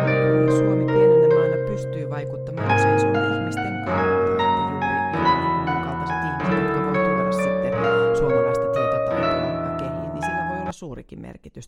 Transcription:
harp
Already playing: C3 C4 A#4 C5 D#5
0.00 G3 A#3
0.05 D#4 D5
0.48 C5
0.88 A#4
1.30 C5
2.57 G#2 G#3
2.63 A#3 C4
2.69 G#5
3.14 F5
3.57 F#5
3.86 F#2 G#3
3.92 A#3 C#4
3.98 G#5
4.39 A#5
4.82 G#5
5.13 E2 G#3
5.19 B3 F#4
5.25 B5
5.67 F#5
6.10 G#5
6.40 D2 F#3
6.46 D4 E4
6.51 A4
6.94 C#5
7.38 D5
7.72 A#2 G#3
7.78 C#4 F4
7.84 F5
8.29 C#5
8.76 D#5
9.10 E2 G#3
9.16 D4 F#4
9.23 E5
10.22 G#5
10.66 F#2

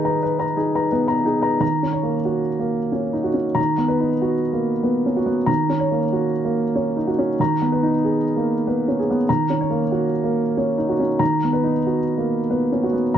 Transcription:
upright piano
Already playing: D#3 D#4 G#4 B4 A#5
0.05 B4 A#5
0.23 B4
0.39 B4 A#5
0.56 D#4 G#4
0.75 B4 A#5
0.92 B3 B4
1.07 B4 A#5
1.25 D#4 G#4
1.42 B4 A#5
1.60 D#3 A#5
1.83 C#4
1.93 C#5
2.03 A#3
2.25 F#4
2.59 A#3
2.92 C#4 C#5
3.13 D#4
3.24 F#4
3.34 C#4
3.55 D#3 A#5
3.78 B3
3.88 B4
4.00 D#4
4.22 F#4
4.53 A#3
4.83 B3 B4
5.06 C#4
5.16 F#4
5.26 B3
5.46 D#3 A#5
5.69 C#4
5.80 C#5
5.91 A#3
6.13 F#4
6.45 A#3
6.75 C#4 C#5
6.97 D#4
7.07 F#4
7.19 C#4
7.40 D#3 A#5
7.62 B3
7.72 B4
7.83 D#4
8.04 G#4
8.36 A#3
8.67 B3 B4
8.88 C#4
9.00 G#4
9.11 B3
9.29 D#3 A#5
9.50 C#4
9.61 C#5
9.70 A#3
9.92 F#4
10.24 A#3
10.57 C#4 C#5
10.78 D#4
10.89 F#4
11.00 C#4
11.19 D#3 A#5
11.44 B3
11.53 B4
11.64 D#4
11.87 F#4
12.18 A#3
12.50 B3 B4
12.72 C#4
12.83 F#4
12.93 B3
13.14 A#5

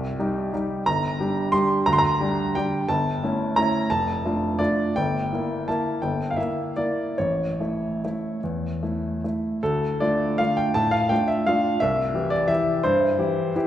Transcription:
upright piano
Already playing: C2 G5
0.19 G3 D#4 G4
0.53 G3 D#4 G4
0.86 G1 A#5
1.20 G3 D4 G4
1.52 G3 D4 G4 C6
1.86 D2 A#5
1.93 C6
1.98 A#5
2.20 G3 D4 G4
2.55 G3 D4 G4 G5
2.88 G1 A5
3.23 A3 C#4 E4
3.56 A3 C#4 E4 A#5
3.90 F1 A5
4.25 A3 D4 F4
4.59 A3 D4 F4 D5
4.96 G1 G5
5.33 A#3 E4
5.68 A#3 E4 A5
6.02 G1 G5
6.31 F5
6.36 A#3 E4 E5
6.76 A#3 E4 D5
7.18 A1 C#5
7.61 A3 E4
8.05 A3 E4
8.43 E2
8.83 A3 E4
9.24 A3 E4
9.63 D2 A4
10.00 A3 D4 F4 D5
10.38 A3 D4 F4 F5
10.57 G5
10.74 A2 A5
10.91 F5
11.09 A3 D4 F4 G5
11.28 E5
11.46 A3 D4 F4 F5
11.80 C2 E5
12.14 E3 E4 G4
12.30 D5
12.48 E3 E4 G4 E5
12.83 G2 C5
13.19 E3 E4 G4
13.55 E3 E4 G4

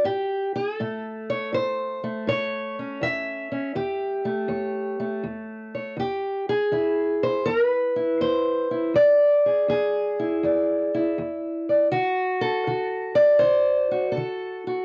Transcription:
steel-string acoustic guitar
0.04 A2 G4
0.55 G#4
0.75 A4
0.80 A2 A3
1.30 C#5
1.52 A2 C5
2.04 A3
2.27 A2 C#5
2.79 C#4
3.01 E2 E5
3.52 C#4
3.75 E2 G4
4.25 A3
4.48 E2 C#5
5.00 A3
5.23 E2
5.75 C#5
5.97 E2 G4
6.49 G#4
6.72 E2 E4
7.23 C5
7.46 E2 A#4
7.66 B4
7.96 E4
8.21 E2 C5
8.71 E4
8.94 E2 D5
9.46 G#4
9.68 E2 G#4
10.20 E4
10.43 E2 D5
10.94 E4
11.18 E2
11.69 D5
11.92 D3 F#4
12.41 A4
12.67 D3 F#4
13.15 D5
13.39 D3 C5
13.91 F#4
14.12 A4
14.17 D3
14.67 F#4

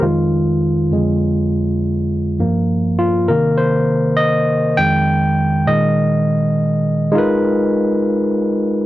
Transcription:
tine electric piano
0.01 F2 D#3 G#3 F4
0.91 F2 D3 G#3
2.39 G2 F3 A#3
2.99 F4
3.28 C3 D#3 A#3 A#4
3.58 C5
4.17 D#5
4.77 F2 D#3 G#3 G5
5.66 A#2 D#3 G#3 D#5
7.12 G#3 D#4 F4
7.17 A#4 B4

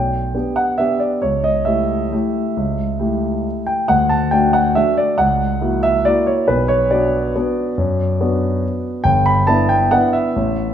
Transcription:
grand piano
Already playing: B1 G5
0.34 B3 D4 G4
0.56 F#5
0.78 B3 D4 G4 E5
1.00 D5
1.22 C#2 C#5
1.44 D#5
1.65 A3 E4 G4 E5
2.12 A3 E4 G4
2.57 C#2
2.99 A3 E4 G4
3.67 G5
3.88 D2 F#5
4.09 A5
4.31 A3 D4 F#4 G5
4.53 F#5
4.75 A3 D4 F#4 E5
4.97 D5
5.18 C#2 F#5
5.61 A#3 E4 F#4
5.83 E5
6.05 A#3 E4 F#4 D5
6.27 C#5
6.48 B1 B4
6.68 C#5
6.91 B3 D4 F#4 D5
7.36 B3 D4 F#4
7.78 F#2
8.21 B3 D4 F#4
9.04 G1 G5
9.26 B5
9.47 B3 D4 E4 A5
9.69 G5
9.91 B3 D4 E4 F#5
10.13 E5
10.36 A1

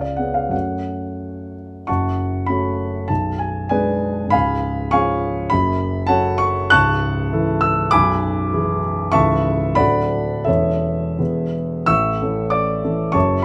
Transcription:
grand piano
Already playing: C#2
0.01 D5
0.16 B3 C#4 G#4 F#5
0.34 F5
0.49 F#2 A3 C#4 F#4 F#5
1.87 F#1 F#2 F#5 A5 C#6
2.46 A3 C#4 F#4 B5
3.08 B0 B1 A5
3.39 G#5
3.69 G#3 D4 G#4 B4 D5 G#5
4.27 C#1 B5
4.32 C#2 F5 G#5
4.91 F3 C#4 G#4 F5 G#5 C#6
5.50 F#1 F#2 B5
6.07 F#3 C#4 A4 C#5 F#5 A5
6.38 C#6
6.70 C#1 C#2 A5 C#6 F#6
7.32 E3 E4 A4
7.61 E6
7.91 B0 B1 G#5 B5 D6
8.53 E3 E4 G#4
9.12 C#1 C#2 E3 E4 A4 E5 A5 C#6
9.75 D1 D2 F#3 D4 A4 D5 F#5 B5
10.44 E1 E2 E3 C#4 A4 C#5 E5
11.19 E1 E2 E3 B3 G#4
11.86 A1 A2 E5 C#6 E6
12.22 E3 C#4 A4
12.50 D5 D6
12.84 E3 C#4 A4
13.12 F#1 F#2 C#5 A5 C#6

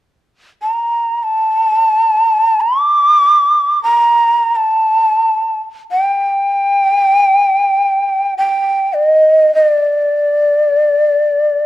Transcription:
shakuhachi
0.62 A#5
1.23 A5
2.61 D6
3.83 A#5
4.55 A5
5.91 G5
8.38 G5
8.93 D#5
9.55 D#5
9.67 D5

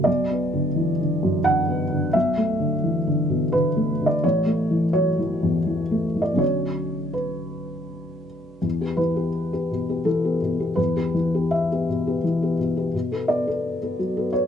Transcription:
felt piano
0.04 B1 D5
0.30 B3
0.53 D3
0.76 E3
1.00 D3
1.23 F#2
1.44 D3 F#5
1.68 B3
1.92 D3
2.13 B1 E5
2.37 A3
2.60 D3
2.84 E3
3.07 D3
3.29 B2
3.52 D3 B4
3.77 A3
4.01 D3
4.06 D5
4.24 A1 C#5
4.46 A3
4.71 E3
4.93 F#3 C#5
5.19 E3
5.43 E2
5.67 E3
5.91 A3
6.16 E3
6.22 D5
6.34 B1 D3 C#4 F#4
6.38 C#5
7.13 B4
8.62 E2
8.81 B3 G4
8.97 E3 B4
9.16 B3 G4
9.53 B3 G4
9.71 B2
9.89 B3 G4
10.05 E3 A4
10.24 B3 G4
10.42 B2
10.59 B3 G4
10.75 E2 B4
10.96 B3 G4
11.14 E3
11.34 B3 G4
11.51 E5
11.72 B3 G4
11.89 B2
12.07 B3 G4
12.24 E3
12.42 B3 G4
12.59 B2
12.77 B3 G4
12.94 B2
13.12 B3 A4
13.28 B3 D5
13.47 B3 A4
13.82 B3 A4
13.99 F#3
14.17 B3 A4
14.33 B3 C#5

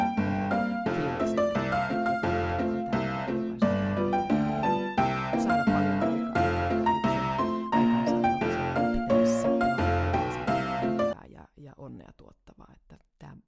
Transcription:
honky-tonk piano
0.00 G5
0.17 G1 G2
0.51 G3 A#3 C4 F5
0.86 F1 F2
1.20 F3 A3 C4 E5
1.37 D5
1.55 C2 C3
1.72 F5
1.89 F3 A3 C4
2.06 F5
2.23 F1 F2
2.58 F3 A3 C4
2.93 C2 C3
3.27 F3 A3 C4
3.62 G1 G2 D5
3.96 F3 G3 B3
4.13 G5
4.30 D2 D3
4.63 F3 G3 B3 A5
4.98 C2 C3 G5
5.33 E3 A#3 C4
5.50 F5
5.67 G1 G2
6.01 E3 A#3 C4 E5
6.35 F1 F2 F5
6.70 F3 A3 C4
6.86 A#5
7.04 C2 C3
7.38 F3 A3 C4 C6
7.72 A#1 A#2 A#5
8.07 F3 A#3 D4
8.24 G5
8.41 F1 F2
8.76 F3 A#3 D4 F5
9.10 A#1 A#2 C#5
9.44 F3 A#3 C#4
9.61 F5
9.78 F1 F2
10.13 B1 B2 G5
10.47 C2 C3 F5
10.82 F3 A3 C4
10.99 D5

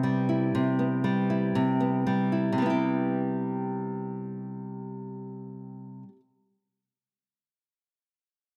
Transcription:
nylon-string guitar
Already playing: C3 B3 E4 G4
0.03 G3
0.29 E4
0.55 C3
0.79 B3
1.04 G3
1.30 E4
1.55 C3
1.80 B3
2.07 G3
2.32 E4
2.52 C3
2.58 G3
2.62 B3 E4
2.70 G4

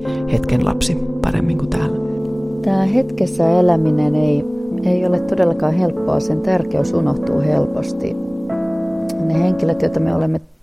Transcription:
tine electric piano
Already playing: C4 C5
0.05 D3 C4 F4 C5
0.48 B3 B4
1.33 D3 C4 F4
1.75 A3 A4
3.43 A3 A4
3.85 B3 B4
4.71 F#3 A3 E4
5.12 C#4 C#5
5.96 A3 A4
6.81 F#3 A3 B3 E4 B4
7.23 C#4 C#5
8.50 F#3 A3 E4 E5
9.34 C#4 C#5

